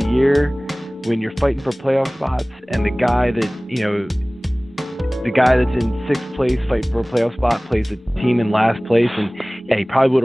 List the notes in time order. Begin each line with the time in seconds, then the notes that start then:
Already playing: F#3
0.00 B3 C#4 D#4, kick, closed hi-hat
0.05 A4
0.35 kick, closed hi-hat
0.69 cross-stick, snare, closed hi-hat
1.04 closed hi-hat
1.37 kick, closed hi-hat
1.58 snare
1.71 closed hi-hat
2.05 cross-stick, snare, closed hi-hat
2.27 kick
2.39 closed hi-hat
2.70 F#3 A3, kick, closed hi-hat
2.74 C#4 E4
2.78 G#4
3.08 kick, closed hi-hat
3.42 cross-stick, snare, closed hi-hat
3.76 closed hi-hat
4.10 kick, closed hi-hat
4.44 kick, closed hi-hat
4.78 C#4 A4, cross-stick, snare, closed hi-hat
4.99 D#4 B4, kick
5.12 E4 C#5, closed hi-hat
5.34 C#4 A4
5.42 F#3 B3 C#4, closed hi-hat
5.47 B1 D#4 A4, kick
5.81 kick, closed hi-hat
6.15 cross-stick, snare, closed hi-hat
6.36 A1
6.49 A1, closed hi-hat
6.83 kick, closed hi-hat
7.04 snare
7.17 closed hi-hat
7.38 B1
7.51 cross-stick, snare, closed hi-hat
7.72 kick
7.85 closed hi-hat
8.06 F1
8.16 F#3 A3
8.20 C#4 E4 G#4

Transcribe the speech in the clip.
year, when you're fighting for playoff spots, and the guy that you know, the guy that's in sixth place fighting for a playoff spot plays a team in last place, and yeah, he probably would